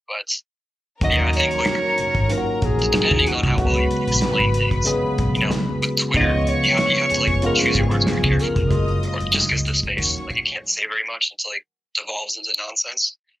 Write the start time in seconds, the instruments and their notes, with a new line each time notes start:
1.01 fingered electric bass D#2, tine electric piano D#3 F#3 A#3 C#4 F#4, string section A#4 A#5, alto saxophone D#5, kick, closed hi-hat, muted conga, low conga
1.33 alto saxophone C#5, closed hi-hat, muted conga
1.51 closed hi-hat, high conga
1.65 snare, closed hi-hat
1.98 muted fingered electric bass stroke, closed hi-hat, muted conga, low conga
2.15 fingered electric bass G#1, kick, closed hi-hat
2.29 tine electric piano D#3 F#3 A#3 C#4 F4, closed hi-hat, muted conga
2.33 alto saxophone A#4
2.37 tine electric piano F#4
2.62 fingered electric bass A#1, alto saxophone G#4, kick, closed hi-hat, muted conga
2.79 closed hi-hat, high conga
2.94 muted fingered electric bass stroke, snare, closed hi-hat, muted conga, high conga
3.11 fingered electric bass D#2, kick, low conga
3.26 alto saxophone F#4, closed hi-hat, muted conga
3.43 fingered electric bass C2, kick, closed hi-hat
3.58 fingered electric bass C#2, tine electric piano C#3 F#3 G#3 B3 F#4, string section B4 B5, kick, closed hi-hat, muted conga, low conga
3.76 closed hi-hat
3.90 closed hi-hat, muted conga
4.07 fingered electric bass A#1, closed hi-hat, high conga
4.21 snare, closed hi-hat, muted conga
4.39 fingered electric bass G#1
4.54 closed hi-hat, low conga
4.71 kick, closed hi-hat
4.85 tine electric piano C#3 F#3 G#3 B3 G#4, closed hi-hat, muted conga
5.04 muted fingered electric bass stroke
5.18 fingered electric bass B1, kick, closed hi-hat, muted conga
5.35 closed hi-hat, high conga
5.51 snare, closed hi-hat, muted conga, high conga
5.69 low conga
5.82 closed hi-hat
6.00 closed hi-hat
6.13 fingered electric bass C#2, tine electric piano C#3 F3 G#3 B3 D#4, string section C#5 C#6, alto saxophone D#5, kick, closed hi-hat, muted conga, low conga
6.22 tine electric piano F4
6.47 alto saxophone C#5, closed hi-hat, muted conga
6.64 closed hi-hat, high conga
6.78 snare, closed hi-hat
7.10 clean electric guitar B3 G#4, muted fingered electric bass stroke, closed hi-hat, low conga
7.28 fingered electric bass F#1, kick, closed hi-hat
7.42 tine electric piano C#3 F3 G#3 B3 F4, clean electric guitar D#4 B4, closed hi-hat, muted conga
7.46 alto saxophone A#4
7.60 clean electric guitar C#4 A#4, snare
7.75 fingered electric bass G#1, clean electric guitar B3 G#4, alto saxophone G#4, kick, closed hi-hat, muted conga
7.91 clean electric guitar G#3 F4, closed hi-hat, high conga
8.06 muted fingered electric bass stroke, snare, closed hi-hat, muted conga, high conga
8.24 fingered electric bass C#2, kick, closed hi-hat, low conga
8.39 alto saxophone A#4, closed hi-hat
8.56 fingered electric bass F1, kick, closed hi-hat
8.68 fingered electric bass F#1, tine electric piano C#3 F#3 G#3 A#3 F4, string section D#5 D#6, kick, closed hi-hat, low conga
8.88 closed hi-hat
9.03 closed hi-hat, muted conga
9.19 fingered electric bass F#1, closed hi-hat, high conga
9.33 muted fingered electric bass stroke, snare, closed hi-hat
9.51 fingered electric bass C#2, closed hi-hat
9.66 closed hi-hat, muted conga, low conga
9.83 kick, closed hi-hat
9.96 fingered electric bass D#2, tine electric piano D#3 F#3 A#3 C#4 F#4, string section C#5 C#6, kick, closed hi-hat
10.15 muted fingered electric bass stroke, snare, closed hi-hat
10.30 fingered electric bass B1, clean electric guitar G#3 F4, kick, closed hi-hat, muted conga
10.47 clean electric guitar G#4, closed hi-hat, high conga
10.61 snare, muted conga, high conga
10.78 clean electric guitar A#3 F#4, snare, low conga
10.94 snare
11.12 snare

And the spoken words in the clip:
But yeah, I think like depending on how well you can explain things, you know, with Twitter, you have you have to like choose your words very carefully, or just because the space, like you can't say very much until it devolves into nonsense.